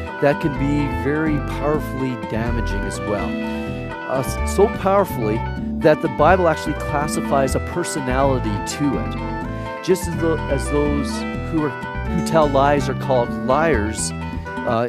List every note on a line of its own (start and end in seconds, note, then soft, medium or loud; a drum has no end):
0.00 0.54 E2 medium
0.00 0.51 B2 medium
0.00 1.02 E3 medium
0.00 0.55 G3 medium
0.00 0.11 B3 medium
0.00 0.29 G4 medium
0.00 0.11 E5 loud
0.06 0.58 G3 medium
0.06 0.54 B3 medium
0.06 0.18 B4 medium
0.06 0.59 B4 medium
0.06 low agogo medium
0.19 0.30 E5 medium
0.30 0.52 G4 medium
0.30 0.42 B4 medium
0.30 low conga medium
0.30 low agogo medium
0.43 0.54 B1 medium
0.43 0.54 G5 medium
0.53 0.85 A1 medium
0.53 1.74 A2 medium
0.53 1.07 E3 medium
0.53 1.02 C4 medium
0.53 1.07 A4 loud
0.53 0.66 C5 medium
0.79 1.26 A3 medium
0.79 0.90 C5 medium
0.79 low agogo medium
0.91 1.21 E2 medium
0.91 1.02 A5 medium
0.91 high conga medium
1.03 2.44 E3 medium
1.03 1.98 C4 medium
1.03 1.56 G4 medium
1.07 1.55 E3 medium
1.15 low agogo medium
1.26 1.67 F#1 medium
1.26 2.44 A3 medium
1.26 1.38 C5 medium
1.26 high conga medium
1.26 low conga medium
1.38 1.50 E5 medium
1.38 high conga medium
1.51 1.62 C5 medium
1.51 low agogo medium
1.55 1.77 E3 medium
1.55 1.77 A4 medium
1.62 1.73 A5 medium
1.74 1.95 A1 medium
1.74 2.45 E2 medium
1.74 2.21 A3 medium
1.74 2.22 E4 medium
1.74 high conga medium
1.74 low conga medium
1.79 2.22 C5 medium
1.97 2.44 C4 medium
1.97 2.09 C5 medium
1.97 low agogo medium
2.10 2.21 E5 medium
2.22 3.66 E4 medium
2.22 2.34 C5 medium
2.22 low conga medium
2.22 low agogo medium
2.34 2.45 F1 medium
2.34 2.45 A5 medium
2.46 2.77 E1 loud
2.46 2.98 G3 medium
2.46 2.93 B3 medium
2.46 2.58 B4 medium
2.46 2.96 B4 medium
2.46 muted steel-string acoustic guitar stroke medium
2.71 3.17 G3 medium
2.71 2.82 B4 medium
2.71 low agogo medium
2.83 3.13 B1 medium
2.83 2.94 G5 medium
2.83 high conga medium
2.93 4.35 E3 medium
2.93 3.89 B3 medium
2.93 3.19 B3 medium
2.93 3.17 D5 medium
3.07 low agogo medium
3.18 3.58 D2 medium
3.18 4.38 G3 medium
3.18 3.95 B3 loud
3.18 3.30 B4 medium
3.18 3.94 E5 loud
3.18 high conga medium
3.31 3.42 E5 medium
3.31 high conga medium
3.41 3.53 B4 medium
3.41 low agogo medium
3.55 3.66 G5 medium
3.66 3.86 E1 medium
3.66 4.35 B2 medium
3.66 4.13 G4 medium
3.66 high conga medium
3.66 low conga medium
3.90 4.19 G3 medium
3.90 4.38 B3 medium
3.90 4.01 B4 medium
3.90 4.19 B4 medium
3.90 low agogo medium
4.01 4.13 E5 medium
4.14 4.35 G4 medium
4.14 4.25 B4 medium
4.14 low conga medium
4.14 low agogo medium
4.18 4.64 A3 medium
4.18 4.64 D5 loud
4.24 4.36 B1 medium
4.24 4.36 G5 medium
4.37 4.68 D2 medium
4.37 6.29 D3 medium
4.37 4.85 F#4 medium
4.37 4.49 A4 medium
4.61 4.73 A4 medium
4.61 low conga medium
4.61 low agogo medium
4.66 4.76 B3 medium
4.66 4.76 D5 medium
4.73 5.04 A1 medium
4.73 4.85 F#5 medium
4.73 high conga medium
4.86 5.56 F#3 medium
4.86 6.27 A3 medium
4.86 5.56 F#4 medium
4.91 5.56 A4 medium
4.99 low agogo medium
5.09 5.50 C2 medium
5.09 6.27 D4 medium
5.09 5.21 A4 medium
5.09 high conga medium
5.09 low conga medium
5.22 5.33 D5 medium
5.22 high conga medium
5.34 5.45 A4 medium
5.34 low agogo medium
5.46 5.57 F#5 medium
5.56 5.78 D2 medium
5.56 6.29 A2 medium
5.56 5.81 F#4 medium
5.56 high conga medium
5.56 low conga medium
5.81 6.05 F#4 medium
5.81 5.93 A4 medium
5.81 low agogo medium
5.93 6.05 D5 medium
5.93 high conga medium
6.05 6.27 F#4 medium
6.05 6.17 A4 medium
6.05 low conga medium
6.05 low agogo medium
6.18 6.28 A1 medium
6.18 6.30 F#5 medium
6.28 8.21 E2 medium
6.28 6.59 E2 medium
6.28 6.80 G3 medium
6.28 6.74 B3 medium
6.28 6.78 B4 medium
6.28 6.42 B4 medium
6.53 7.00 G3 medium
6.53 6.66 B4 medium
6.53 low agogo medium
6.66 6.96 B1 medium
6.66 6.77 G5 medium
6.66 high conga medium
6.75 8.68 E3 medium
6.75 7.72 B3 medium
6.75 7.26 B3 medium
6.75 7.25 D5 medium
6.89 low agogo medium
7.01 7.42 D2 medium
7.01 8.21 G3 medium
7.01 high conga medium
7.01 low conga medium
7.14 7.25 E5 medium
7.14 high conga medium
7.24 7.71 B3 medium
7.24 7.37 B4 medium
7.24 low agogo medium
7.29 7.72 E5 medium
7.37 7.48 G5 medium
7.48 7.70 E2 medium
7.48 8.18 B2 medium
7.48 7.95 G4 medium
7.48 high conga medium
7.48 low conga medium
7.73 8.25 G3 medium
7.73 8.20 B3 medium
7.73 8.26 B4 medium
7.73 low agogo medium
7.85 7.97 E5 medium
7.97 8.18 G4 medium
7.97 8.09 B4 medium
7.97 low conga medium
7.97 low agogo medium
8.09 8.20 B1 medium
8.09 8.21 G5 medium
8.20 8.52 A1 medium
8.20 9.41 A2 medium
8.20 8.71 E3 medium
8.20 8.68 C4 medium
8.20 8.33 C5 medium
8.25 8.71 A4 medium
8.44 8.92 A3 medium
8.44 8.57 C5 medium
8.44 low agogo medium
8.56 8.88 E2 medium
8.56 8.68 A5 medium
8.56 high conga medium
8.69 10.11 E3 medium
8.69 9.16 E3 medium
8.69 9.66 C4 medium
8.69 9.15 G4 medium
8.84 low agogo medium
8.93 9.34 F#1 medium
8.93 10.11 A3 medium
8.93 9.05 C5 medium
8.93 high conga medium
8.93 low conga medium
9.05 9.17 E5 medium
9.05 high conga medium
9.17 9.29 C5 medium
9.17 low agogo medium
9.21 9.45 E3 medium
9.21 9.46 A4 medium
9.30 9.41 A5 medium
9.41 9.63 A1 medium
9.41 10.11 E2 medium
9.41 9.91 A3 medium
9.41 9.89 E4 medium
9.41 high conga medium
9.41 low conga medium
9.45 9.91 C5 medium
9.65 10.12 C4 medium
9.65 9.77 C5 medium
9.65 low agogo medium
9.77 9.89 E5 medium
9.88 11.33 E4 medium
9.88 10.01 C5 medium
9.88 low conga medium
9.88 low agogo medium
10.01 10.12 E2 medium
10.01 10.13 A5 medium
10.12 10.44 E1 loud
10.12 12.05 E2 medium
10.12 10.61 B3 medium
10.12 10.24 B4 medium
10.18 10.61 G3 medium
10.18 10.61 B4 medium
10.37 10.85 G3 medium
10.37 10.49 B4 medium
10.37 low agogo medium
10.49 10.80 B1 medium
10.49 10.61 G5 medium
10.49 high conga medium
10.61 12.03 E3 medium
10.61 12.06 B3 medium
10.65 11.08 B3 medium
10.65 11.09 D5 loud
10.76 low agogo medium
10.85 11.26 D2 medium
10.85 12.06 G3 medium
10.85 10.97 B4 medium
10.85 high conga medium
10.85 low conga medium
10.97 11.09 E5 medium
10.97 high conga medium
11.09 11.21 B4 medium
11.09 11.56 E5 medium
11.09 low agogo medium
11.14 11.57 B3 medium
11.21 11.33 G5 medium
11.33 11.54 E1 medium
11.33 11.56 B2 medium
11.33 12.03 G4 medium
11.33 high conga medium
11.33 low conga medium
11.57 11.81 B2 medium
11.57 11.69 B4 medium
11.57 11.81 B4 medium
11.57 low agogo medium
11.61 11.82 G3 medium
11.70 11.81 E5 medium
11.81 12.06 C3 medium
11.81 12.05 G3 medium
11.81 11.94 B4 medium
11.81 12.04 B4 medium
11.81 low conga medium
11.81 low agogo medium
11.95 12.04 B1 medium
11.95 12.06 G5 medium
12.05 12.36 D2 medium
12.05 13.98 D3 medium
12.05 12.18 E4 medium
12.05 12.39 A4 medium
12.05 muted clean electric guitar stroke medium
12.09 12.41 F#3 medium
12.18 12.53 F#4 soft
12.29 12.42 B3 medium
12.29 12.42 A4 medium
12.29 low agogo medium
12.42 12.72 A1 medium
12.42 12.77 F#3 medium
12.42 12.76 D4 soft
12.42 12.77 A4 medium
12.42 12.53 F#5 medium
12.42 high conga medium
12.54 13.95 A3 medium
12.54 13.73 F#4 medium
12.66 low agogo medium
12.77 13.18 C2 medium
12.77 12.90 E3 medium
12.77 13.25 D4 medium
12.77 12.90 G4 medium
12.77 12.89 A4 medium
12.77 high conga medium
12.77 low conga medium
12.89 13.02 D5 medium
12.89 high conga medium
13.02 13.72 D3 medium
13.02 13.70 F#4 medium
13.02 13.13 A4 medium
13.02 low agogo medium
13.15 13.26 F#5 medium
13.24 13.46 D2 medium
13.24 13.98 A2 medium
13.24 13.49 D4 medium
13.24 high conga medium
13.50 13.72 D2 medium
13.50 13.95 D4 medium
13.50 13.62 A4 medium
13.50 low agogo medium
13.61 13.73 D5 medium
13.61 high conga medium
13.73 13.95 E2 medium
13.73 13.95 F#4 medium
13.73 13.85 A4 medium
13.73 low conga medium
13.73 low agogo medium
13.87 13.98 F#5 medium
13.97 14.76 E2 medium
13.97 14.28 E2 medium
13.97 14.21 G4 medium
13.97 14.10 B4 medium
14.11 14.22 E5 medium
14.21 14.76 G4 medium
14.21 14.34 B4 medium
14.21 low agogo medium
14.33 14.74 E2 medium
14.33 high conga medium
14.46 14.76 E3 medium
14.46 14.76 G3 medium
14.46 14.76 B4 loud
14.57 high conga medium
14.57 low agogo medium
14.68 14.76 B4 medium
14.68 low conga medium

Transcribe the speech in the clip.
that can be very powerfully damaging as well. Uh, so powerfully that the Bible actually classifies a personality to it. Just as, the, as those who, are, who tell lies are called liars uh,